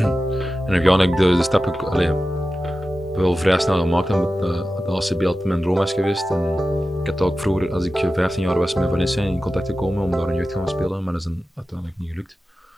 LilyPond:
<<
  \new Staff \with { instrumentName = "FM electric piano" } { \time 4/4 \key c \lydian \tempo 4 = 110 << { r4. b''8 a''8 g''8 e''8 fis''8 | r1 | r2. g''16 a''8. | r1 |
r1 | } \\ { <g' c'' e''>4.~ <g' c'' e''>16 r8. <g' c'' e''>4 <g' a' d''>8~ | <g' a' d''>4~ <g' a' d''>16 r4 r16 <g' a' e''>4 <g' b' d''>8~ | <g' b' d''>4~ <g' b' d''>16 r4 r16 <g' b' e''>4 <g' b' d''>8 | <g' a' d''>4.~ <g' a' d''>16 r8. <g' a' e''>4 <g' a' e''>8 |
<g' c'' e''>4.~ <g' c'' e''>16 r8. <g' c'' e''>4 <g' a' d''>8 | } >> }
  \new Staff \with { instrumentName = "FM electric piano" } { \clef bass \time 4/4 \key c \lydian <c, c>2.~ <c, c>8 <d, d>8~ | <d, d>2.~ <d, d>8 g,8~ | g,2.~ g,8 r8 | <d, d>1 |
<c, c>2.~ <c, c>8 <d, d>8 | }
>>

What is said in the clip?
en dan ga ik de, de stap ook, allee, wel vrij snel gemaakt, omdat de, de ACB altijd mijn droom was geweest. En ik had ook vroeger, als ik 15 jaar was, met Valencia in contact gekomen om daar een jeugd te gaan spelen, maar dat is een, uiteindelijk niet gelukt.